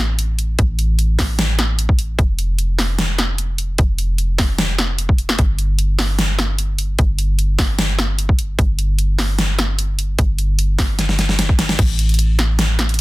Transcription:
Already playing: A1
0.19 closed hi-hat
0.39 closed hi-hat
0.59 A1, kick, closed hi-hat
0.79 closed hi-hat
0.99 closed hi-hat
1.19 kick, snare, open hi-hat
1.39 snare, closed hi-hat
1.59 snare, closed hi-hat
1.79 closed hi-hat
1.89 kick
1.99 closed hi-hat
2.19 F1, kick, closed hi-hat
2.39 closed hi-hat
2.59 closed hi-hat
2.79 snare, open hi-hat
2.99 snare, closed hi-hat
3.19 snare, closed hi-hat
3.38 closed hi-hat
3.58 closed hi-hat
3.78 F1, kick, closed hi-hat
3.98 closed hi-hat
4.18 closed hi-hat
4.38 kick, snare, open hi-hat
4.58 snare, closed hi-hat
4.78 snare, closed hi-hat
4.98 closed hi-hat
5.09 kick
5.18 closed hi-hat
5.29 snare
5.39 G1, kick, closed hi-hat
5.59 closed hi-hat
5.79 closed hi-hat
5.99 snare, open hi-hat
6.19 snare, closed hi-hat
6.39 snare, closed hi-hat
6.59 closed hi-hat
6.79 closed hi-hat
6.99 G1, kick, closed hi-hat
7.19 closed hi-hat
7.39 closed hi-hat
7.59 kick, snare, open hi-hat
7.79 snare, closed hi-hat
7.99 snare, closed hi-hat
8.19 closed hi-hat
8.29 kick
8.39 closed hi-hat
8.59 G1, kick, closed hi-hat
8.79 closed hi-hat
8.99 closed hi-hat
9.19 snare, open hi-hat
9.39 snare, closed hi-hat
9.59 snare, closed hi-hat
9.79 closed hi-hat
9.99 closed hi-hat
10.19 G1, kick, closed hi-hat
10.39 closed hi-hat
10.59 closed hi-hat
10.79 kick, snare, open hi-hat
10.99 snare, closed hi-hat
11.09 snare
11.19 snare, closed hi-hat
11.29 snare
11.39 snare, closed hi-hat
11.49 kick
11.59 snare, closed hi-hat
11.69 snare
11.79 A1, kick, closed hi-hat, crash
11.99 closed hi-hat
12.09 closed hi-hat
12.14 closed hi-hat
12.19 closed hi-hat
12.39 snare, closed hi-hat
12.59 snare, closed hi-hat
12.79 snare, closed hi-hat
12.89 closed hi-hat
12.94 closed hi-hat

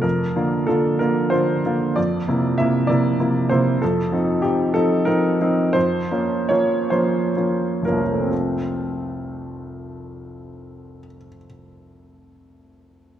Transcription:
0.02 F2 A#4
0.36 D3 A#3 F4
0.67 D3 A#3 F4 A4
0.99 D3 A#3 F4 A#4
1.30 D3 A#3 F4 C5
1.65 D3 A#3 F4
1.96 F2 D5
2.28 C3 A#3 E4
2.58 C3 A#3 E4 E5
2.87 C3 A#3 E4 D5
3.20 C3 A#3 E4
3.49 C3 A#3 E4 C5
3.82 F2 A4
4.12 F3 C4 D#4
4.42 F3 C4 D#4 G4
4.74 F3 C4 D#4 A4
5.05 F3 C4 D#4 A#4
5.41 F3 C4 D#4
5.73 F2 C5
6.11 F3 A#3 C#4
6.49 F3 A#3 C#4 C#5
6.90 F3 A#3 C#4 C5
7.37 F3 A#3 C#4
7.82 F1 A#4
7.87 F3 A#3 C#4
7.92 C2
8.02 F3
8.12 A3
8.21 C4
8.30 F4

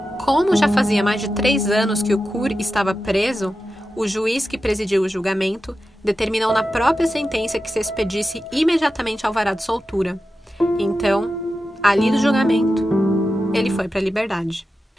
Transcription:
Already playing: A3 E5 F#5
0.51 G#3
6.49 E5
10.60 F4
11.98 A3
12.44 E4
12.91 G3

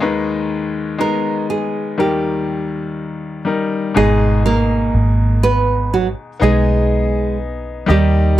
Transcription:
0.00 D#2 D#3 G#3 D#4 B4
0.99 G#3 B3 D#4 A#4
1.50 G#4
1.98 D#2 D#3 G3 D#4 G4 A#4
3.45 G3 D#4 A#4
3.94 G#1 G#2 B2 G#3 D#4 G#4 D#5
4.46 A#3 A#4
4.94 G#1
5.43 B3 B4
5.94 F#3 F#4
6.40 B1 G#3 B3 D#4 G#4 D#5
7.86 D#2 D#3 G3 D#4 G4 D#5

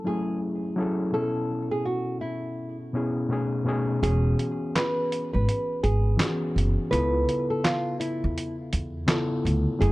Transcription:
Already playing: F#3 A3 C#4 E4 G#4
0.04 F#3 A3 C#4 E4 G#4
0.76 F#3 C#4 E4 G#4 A4
1.12 B2 B3 C#4 E4 G#4 A4
1.22 A4
1.71 G#4
1.85 F#4
2.21 E4
2.93 B2 B3 C#4 E4 G#4
3.29 B2 A3 C#4 D#4 G#4
3.65 B2 A3 C#4 D#4
3.69 G#4
4.03 E1 E3 B3 C#4 F#4 G#4, closed hi-hat
4.39 closed hi-hat
4.76 B4, snare, clap, closed hi-hat
5.12 closed hi-hat
5.33 G#1 B4
5.49 closed hi-hat
5.83 G#1 G#4, closed hi-hat
6.17 E3 B3 C#4 F#4 G#4, snare, clap
6.21 closed hi-hat
6.56 F#1, closed hi-hat
6.90 C#2 C#3 B3 E4 F4 A4 B4, closed hi-hat
7.29 closed hi-hat
7.50 A4
7.64 F4, snare, clap, closed hi-hat
8.00 E4, closed hi-hat
8.24 E2
8.38 closed hi-hat
8.73 E2, closed hi-hat
9.07 C#3 B3 E4 F4 A4, snare, clap, closed hi-hat
9.45 D2, closed hi-hat
9.79 F#1 F#3 A3 C#4 E4 G#4, closed hi-hat

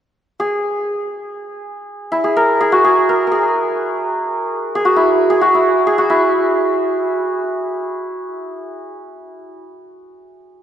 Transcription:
0.40 G#4
2.12 E4
2.24 G#4
2.37 A#4
2.61 G#4
2.72 F#4
2.84 G#4
3.09 A#4
3.27 A#4
3.32 G#4
4.75 G#4
4.85 F#4
4.96 E4
5.30 G#4
5.41 F#4
5.55 E4
5.87 G#4
5.98 F#4
6.10 E4

